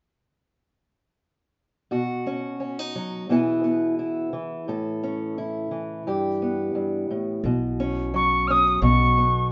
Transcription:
1.91 B2 F#4
2.27 C#4
2.60 C#4
2.79 D#4
2.96 F#3
3.29 B2 E3 B3 E4 G#4
3.64 B3
3.99 E4
4.33 E3
4.68 A2 A4
5.03 C#4
5.38 E4
5.71 E3
6.07 G2 G4
6.42 B3
6.75 G2
7.11 A2
7.44 B1 B2
7.80 C#4
8.14 F#3 C#6
8.48 C#4 D#6 F6
8.82 B1 B2 C#6
9.18 B3

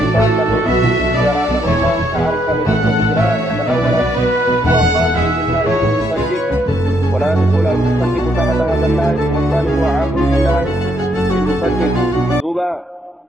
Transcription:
Already playing: A2 F#4 A4 D5
0.00 A1 A2 D4
0.16 A1 A2 A3 F#4 A4
0.49 A1 A2 D4
0.66 B1 B2 B3 A4 E5
0.83 B1 B2 F#4
0.99 B1 B2 D4
1.14 B1 B2 B3 D4 D5
1.48 B1 B2 D4
1.65 E1 E2 A3 E4 C#5
1.81 E1 E2 E4
1.98 E1 E2 C#4
2.15 E1 E2 G#3 G#4 B4
2.49 E1 E2 B3
2.65 A1 A2 A3 A4 F#5
2.82 A1 A2 C#4
2.98 A1 A2 A3
3.15 A1 A2 A3 C#5 E5
3.51 A1 A2 A3
3.66 B1 B2 B3 F#4 B4 D5
3.83 B1 B2 D4
3.98 B1 B2 B3
4.15 B1 B2 B3 B4
4.48 B1 B2 B3
4.64 E1 E2 A3 A4 F#5
4.80 E1 E2 D4
4.98 E1 E2 B3
5.15 E1 E2 G#3 G#4 E5
5.48 E1 E2 B3
5.65 A1 A2 A3 E4 C#5
5.81 A1 A2 B3
5.97 A1 A2 A3 E4 E5
6.15 C#2 C#3 G#3 F4 G#4 B4 F5
6.33 C#5 C#6
6.50 C#2 C#3 B3 B4 B5
6.68 F#1 F#2 C#4 A4 A5
6.86 C#4 A4 A5
7.02 C#4 G#4 A4 G#5 A5
7.18 F#1 F#2 C#4 A4 A5
7.34 C#4 F#4 A4 F#5 A5
7.51 C#4 A4 A5
7.68 B1 B2 D4 F#4 G#4 G#5 A5
7.85 D4 F#4 A5
8.01 D4 F4 F#4 F5 A5
8.18 B1 B2 D4 F#4 F#5 A5
8.35 D4 F#4 D5 A5 D6
8.51 D4 F#4 B4 A5 B5
8.68 D2 D3 A3 F#4 A4 A5
8.83 A3 F#4 A5
9.01 A3 F#4 G#4 G#5 A5
9.17 D2 D3 A3 F#4 A4 A5
9.34 A3 F#4 F#5 A5
9.51 A3 F#4 A4 A5
9.66 C#2 C#3 C#4 G#4 F5 G#5
9.84 C#4 G#4 F5
10.00 C#4 G#4 C#5 F5
10.16 C#2 C#3 C#4 F4 G#4 F5
10.20 F5
10.31 C#4 G#4 C#5 F5 C#6
10.48 G#4 B4 F5 B5
10.52 C#4
10.64 F#1 F#2 C#4 F#4 A4 F#5 A5
10.81 C#4 F#4 F#5
10.97 C#4 F#4 G#4 F#5 G#5
11.13 F#1 F#2 C#4 F#4 A4 F#5 A5
11.30 C#4 F#4 F#5
11.46 C#4 F#4 A4 F#5 A5
11.63 B1 B2 D4 F#4 G#4 F#5 G#5
11.80 D4 F#4 F#5
11.95 D4 F4 F#4 F5 F#5
12.12 B1 B2 D4 F#4 F#5
12.29 D4 F#4 D5 F#5 D6

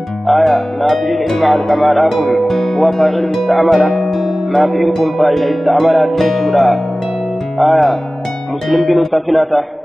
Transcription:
Already playing: B4 F#5
0.07 G#2
0.47 B3
0.89 D#5
1.27 G#2 G#3 B3 E4 B4 C#5
1.69 B3
2.11 B4
2.50 F#3 B3 D#4
2.92 D#4
3.34 B4
3.72 F#3 D#5
4.13 E4
4.55 B4
4.95 E3 B4
5.37 C#4
5.80 B4
6.17 B2 F#3 B3 F#4 A#4 D#5
6.59 B3
7.02 E5
7.41 C#3
7.82 B3
8.25 F#5
8.61 D#3 D#5
9.05 C#4

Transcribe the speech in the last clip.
آية نافعين إلما الكمال كن هو فاعل استعمل نافع كن فاعل استعمل تجتورا آية مسلم بن سفينة